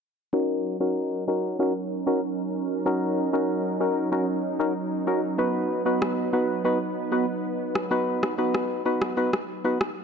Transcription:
0.33 10.03 F#3 medium
0.33 0.77 C#4 medium
0.33 5.35 C#4 medium
0.33 0.77 D#4 medium
0.33 10.03 D#4 medium
0.33 0.77 F#4 medium
0.33 0.77 A#4 loud
0.33 5.35 A#4 medium
0.80 1.24 C#4 medium
0.80 1.24 D#4 medium
0.80 1.24 F#4 medium
0.80 1.24 A#4 medium
1.28 1.57 C#4 medium
1.28 1.57 D#4 medium
1.28 1.57 F#4 medium
1.28 1.57 A#4 medium
1.59 1.73 C#4 medium
1.59 1.73 D#4 medium
1.59 1.73 F#4 medium
1.59 1.73 A#4 loud
2.06 2.20 C#4 medium
2.06 2.20 D#4 medium
2.06 2.21 F#4 medium
2.06 2.21 A#4 medium
2.86 3.29 C#4 medium
2.86 3.29 D#4 medium
2.86 3.30 F#4 medium
2.86 3.30 A#4 loud
3.33 3.77 C#4 medium
3.33 3.77 D#4 medium
3.33 3.77 F#4 medium
3.33 3.77 A#4 medium
3.80 4.09 C#4 medium
3.80 4.10 D#4 medium
3.80 4.10 F#4 medium
3.80 4.10 A#4 medium
4.12 4.26 C#4 medium
4.12 4.26 D#4 medium
4.12 4.26 F#4 medium
4.12 4.26 A#4 medium
4.59 4.73 C#4 medium
4.59 4.73 D#4 medium
4.59 4.73 F#4 medium
4.59 4.73 A#4 medium
5.07 5.20 C#4 medium
5.07 5.21 D#4 medium
5.07 5.21 F#4 medium
5.07 5.21 A#4 medium
5.38 5.82 B3 medium
5.38 10.03 B3 medium
5.38 5.82 D#4 medium
5.38 5.82 F#4 medium
5.38 10.03 B4 medium
5.38 5.82 B4 loud
5.85 6.29 B3 medium
5.85 6.29 D#4 medium
5.85 6.30 F#4 medium
5.85 6.30 B4 medium
6.02 cross-stick medium
6.33 6.62 B3 medium
6.33 6.62 D#4 medium
6.33 6.62 F#4 medium
6.33 6.62 B4 medium
6.64 6.78 B3 medium
6.64 6.78 D#4 medium
6.64 6.78 F#4 medium
6.64 6.79 B4 medium
7.12 7.26 B3 medium
7.12 7.26 D#4 medium
7.12 7.26 F#4 medium
7.12 7.26 B4 medium
7.75 cross-stick medium
7.91 8.35 B3 medium
7.91 8.35 D#4 medium
7.91 8.35 F#4 medium
7.91 8.35 B4 loud
8.23 cross-stick medium
8.38 8.82 B3 medium
8.38 8.82 D#4 medium
8.38 8.82 F#4 medium
8.38 8.82 B4 medium
8.55 cross-stick medium
8.85 9.15 B3 medium
8.85 9.15 D#4 medium
8.85 9.15 F#4 medium
8.85 9.15 B4 medium
9.02 cross-stick medium
9.17 9.31 B3 medium
9.17 9.31 D#4 medium
9.17 9.31 F#4 medium
9.17 9.31 B4 loud
9.33 cross-stick medium
9.64 9.78 B3 medium
9.64 9.78 D#4 medium
9.64 9.78 F#4 medium
9.64 9.79 B4 medium
9.81 cross-stick medium

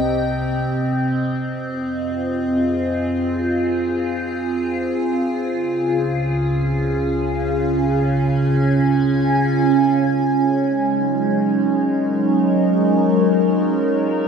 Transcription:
0.00 1.05 C2 medium
0.00 1.09 C3 medium
0.00 5.48 C4 medium
0.00 1.10 G4 medium
0.00 2.61 D#5 medium
0.00 1.09 G5 medium
1.10 5.43 F2 medium
1.54 9.96 F4 medium
2.17 11.51 G#4 medium
5.47 9.89 C#2 medium
5.47 9.96 C#3 medium
6.33 13.52 C#4 medium
7.45 13.35 G#5 medium
9.94 14.28 G#3 medium
9.94 14.28 F4 medium
9.94 14.28 F5 medium
10.23 14.28 D#4 medium
10.66 14.28 C#5 medium
10.76 14.28 F#3 medium
11.48 14.28 A#4 medium

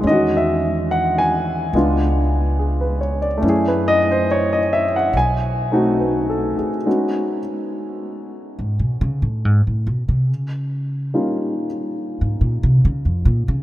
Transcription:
0.00 1.69 E2 medium
0.00 1.72 G#3 medium
0.00 1.74 C#4 medium
0.07 1.75 D#3 soft
0.07 0.33 D#5 medium
0.11 1.77 F#4 medium
0.37 0.87 E5 medium
0.91 1.17 F#5 medium
1.18 1.99 G#5 medium
1.73 3.39 C#2 medium
1.73 3.44 G#3 soft
1.73 3.44 B3 soft
1.73 3.44 D4 soft
1.73 3.45 F4 medium
2.59 2.99 G#4 soft
2.81 3.17 B4 soft
3.01 3.27 C#5 soft
3.22 3.52 D5 soft
3.38 5.11 A3 medium
3.38 5.13 C#4 medium
3.43 5.10 F#2 medium
3.43 5.15 E4 soft
3.49 5.17 G#4 medium
3.68 3.98 B4 medium
3.88 4.08 D#5 medium
4.11 4.26 C5 medium
4.31 4.58 C#5 medium
4.53 4.83 D#5 medium
4.73 4.93 E5 medium
4.96 5.11 F#5 medium
5.13 6.55 B1 medium
5.13 6.70 G#5 medium
5.72 6.86 A3 soft
5.72 6.87 C4 soft
5.72 6.85 D#4 soft
5.72 6.85 F#4 medium
5.99 6.55 B4 soft
6.30 6.74 A4 soft
6.58 7.03 G#4 soft
6.58 muted upright bass stroke soft
6.86 7.39 G#3 soft
6.86 7.39 B3 soft
6.86 7.39 C#4 soft
6.86 7.39 D#4 soft
6.86 7.39 F#4 soft
8.59 8.79 G#2 medium
8.79 9.01 B2 medium
9.01 9.22 C#3 medium
9.22 9.45 A2 medium
9.45 9.66 G#2 medium
9.67 9.86 A2 medium
9.87 10.07 B2 medium
10.08 10.30 C3 medium
10.30 11.14 C#3 medium
11.14 11.66 G3 soft
11.14 11.66 A#3 soft
11.14 11.66 C#4 soft
11.14 11.66 D#4 soft
11.14 11.66 F4 soft
12.21 12.40 G#2 medium
12.41 12.62 A#2 medium
12.63 12.80 C3 medium
12.85 13.05 C#3 medium
13.05 13.25 F2 medium
13.25 13.46 A#2 medium
13.48 13.63 C#3 medium

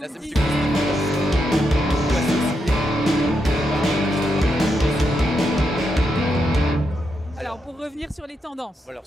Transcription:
0.35 0.72 D1 loud
0.35 0.74 D2 medium
0.35 0.74 A2 medium
0.35 0.74 D3 medium
0.35 kick loud
0.35 crash medium
0.75 1.29 G1 medium
0.75 1.32 G2 medium
0.75 1.33 D3 loud
0.75 1.33 G3 loud
0.75 snare loud
0.75 crash medium
1.14 crash medium
1.32 1.51 E1 medium
1.32 1.52 E2 medium
1.32 1.52 B2 loud
1.32 1.52 E3 loud
1.32 kick loud
1.52 1.70 D1 medium
1.52 1.68 D2 medium
1.52 1.68 A2 medium
1.52 snare loud
1.52 crash medium
1.71 2.07 D1 loud
1.71 2.10 D2 medium
1.71 2.10 A2 loud
1.71 2.10 D3 loud
1.71 kick loud
1.90 kick loud
1.90 crash medium
2.10 2.46 E1 loud
2.10 2.48 E2 medium
2.10 2.49 B2 loud
2.10 2.49 E3 loud
2.10 kick loud
2.28 snare loud
2.28 crash medium
2.48 muted picked electric bass stroke soft
2.48 muted distorted electric guitar stroke medium
2.68 3.22 D1 loud
2.68 3.24 D2 loud
2.68 3.25 A2 loud
2.68 3.26 D3 loud
2.68 kick loud
2.68 crash medium
3.06 snare loud
3.06 crash medium
3.25 3.44 D1 loud
3.25 3.41 D2 medium
3.25 3.42 A2 medium
3.45 3.82 D1 loud
3.45 3.84 D2 medium
3.45 3.84 A2 loud
3.45 3.83 D3 loud
3.45 kick loud
3.45 crash medium
3.84 4.38 G1 loud
3.84 4.42 G2 loud
3.84 4.42 D3 loud
3.84 4.43 G3 loud
3.84 snare loud
3.84 crash medium
4.22 crash medium
4.42 4.60 E1 medium
4.42 4.61 E2 medium
4.42 4.62 B2 loud
4.42 4.62 E3 loud
4.42 kick loud
4.60 4.80 D1 medium
4.60 4.78 D2 medium
4.60 4.78 A2 medium
4.60 snare loud
4.60 crash medium
4.80 5.17 D1 loud
4.80 5.19 D2 loud
4.80 5.19 A2 loud
4.80 5.20 D3 medium
4.80 kick loud
5.00 kick loud
5.00 crash medium
5.19 5.55 E1 loud
5.19 5.57 E2 loud
5.19 5.57 B2 loud
5.19 5.59 E3 loud
5.19 kick loud
5.39 snare loud
5.39 crash medium
5.58 5.76 E1 loud
5.58 5.77 E2 medium
5.58 5.77 B2 medium
5.58 5.78 E3 medium
5.58 kick medium
5.77 5.96 F#1 medium
5.77 5.96 F#2 loud
5.77 5.96 C#3 loud
5.77 5.97 F#3 loud
5.77 snare medium
5.96 6.15 D1 medium
5.96 6.16 D2 medium
5.96 6.16 A2 medium
5.96 6.16 D3 loud
5.96 kick loud
6.16 6.53 E1 medium
6.16 6.54 E2 medium
6.16 6.55 B2 loud
6.16 6.55 E3 loud
6.16 mid tom loud
6.35 floor tom medium
6.54 6.73 D1 loud
6.54 6.70 D2 medium
6.54 6.70 A2 medium
6.54 6.71 D3 loud
6.54 kick loud
6.54 floor tom loud

